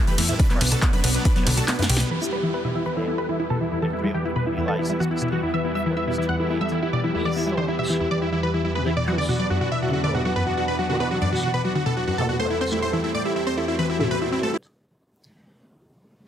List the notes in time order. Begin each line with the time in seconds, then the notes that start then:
Already playing: G3 A3 C4
0.07 E3 G4 B4 B5, closed hi-hat
0.18 E2 A3 E4 E5, open hi-hat, ride
0.29 A2 E4 E5, closed hi-hat
0.40 F#3 B3 D4 B4 B5, kick, closed hi-hat
0.50 F#3 B3 B4, clap, closed hi-hat
0.61 B1 D3 B3 B4, open hi-hat, ride
0.72 B2 F#4 A4 A5, closed hi-hat
0.82 B3 B4, kick, clap, closed hi-hat
0.93 F#2 D4 B4 B5, closed hi-hat
1.04 B1 B2 B3 B4, open hi-hat, ride
1.15 B2 B3 B4, closed hi-hat
1.25 B2 D4 B4 B5, kick, closed hi-hat
1.36 F#3 B3 B4, closed hi-hat
1.47 B1 D3 B3 B4, open hi-hat, ride
1.57 B2 F#4 A4 A5, closed hi-hat
1.68 B3 B4, snare, clap, closed hi-hat
1.79 F#2 B3 B4, snare, closed hi-hat
1.90 B1 B2 B3 G4 G5, open hi-hat, ride
1.97 B2 B3 B4, snare, closed hi-hat
2.11 E2 E3 G3 B3 G4 B4 B5
2.22 B3 E4 E5
2.32 G3 B4 B5
2.43 E3 E4 E5
2.54 E4 B4 B5
2.65 B2 E4 E5
2.75 E3 E4 E5
2.86 E2 B4 B5
2.97 E3 E4 A4 E5
3.07 B3 E4 E5
3.18 G3 B4 B5
3.29 E3 E4 E5
3.39 E4 B4 E5
3.50 B2 A4 A5
3.61 E3 E4 E5
3.72 E2 E4 E5
3.82 E3 A4 A5
3.93 B3 E4 E5
4.04 G3 E4 E5
4.14 E3 G4 G5
4.25 E4 E5
4.36 B2 B4 B5
4.46 E3 E4 E5
4.57 E2 E4 E5
4.68 E3 A4 A5
4.79 B3 E4 E5
4.89 G3 E4 E5
5.00 E3 F#4 F#5
5.11 E4 E5
5.22 B2 E4 E5
5.32 E3 F#4 F#5
5.43 E2 E4 E5
5.54 E3 B4 E5 E6
5.64 B3 E4 E5
5.75 G3 E5 E6
5.86 E3 E4 E5
5.97 E4 E5 E6
6.07 B2 E4 E5
6.18 E3 E4 E5
6.29 E2 F#5 F#6
6.40 E3 E4 A4 E5
6.50 B3 E4 E5
6.61 G3 E5 E6
6.72 E3 E4 E5
6.82 E4 G4 E5
6.93 B2 D5 D6
7.04 E3 E4 E5
7.14 E2 E4 E5
7.25 E3 D5 D6
7.36 B3 E4 E5
7.47 G3 E4 E5
7.57 E3 C5 C6
7.68 E4 E5
7.79 B2 E5 E6
7.90 E3 E4 E5
8.00 E2 E4 E5
8.11 E3 D5 D6
8.22 B3 E4 E5
8.32 E3 E4 E5
8.43 E3 B4 B5
8.54 E3 E4 E5
8.65 G3 E4 E5
8.75 B3 B4 B5
8.86 E3 E4 E5
8.97 B2 B3 D4 D5 D6
9.07 F#3 F#4 F#5
9.18 D3 D5 D6
9.29 B2 F#4 F#5
9.39 F#3 D5 D6
9.50 F#2 F#4 F#5
9.61 B2 F#4 F#5
9.72 B2 E5 E6
9.82 B2 F#4 E5 F#5
9.93 F#3 F#4 F#5
10.04 D3 D5 D6
10.14 B2 F#4 F#5
10.25 F#3 F#4 F#5
10.36 F#2 B4 B5
10.47 B2 F#4 F#5
10.57 B2 F#4 F#5
10.68 B2 B4 B5
10.79 F#3 F#4 F#5
10.89 D3 F#4 F#5
11.00 B2 B4 B5
11.11 F#3 F#4 F#5
11.22 F#2 D5 D6
11.32 B2 F#4 F#5
11.43 B2 F#4 F#5
11.54 B2 B4 B5
11.64 F#3 F#4 F#5
11.75 D3 F#4 F#5
11.86 B2 A4 A5
11.97 F#3 F#4 F#5
12.07 F#2 F#4 F#5
12.18 B2 A4 A5
12.29 B2 F#4 F#5
12.39 E2 G3 A3 C4 A4 C5 C6
12.50 E4 E5
12.61 C4 C5 C6
12.72 A3 E4 E5
12.82 E4 C5 C6
12.93 E3 E4 E5
13.04 A3 E4 E5
13.15 A2 D5 D6
13.25 A3 E4 G4 E5
13.36 E4 E5
13.47 C4 C5 C6
13.57 A3 E4 E5
13.68 E4 F#4 E5
13.79 E3 B4 B5
13.89 A3 E4 E5
14.00 A2 E4 E5
14.11 A3 B4 B5
14.22 E4 E5
14.32 C4 E4 E5
14.43 A3 A4 A5
14.54 E4 E5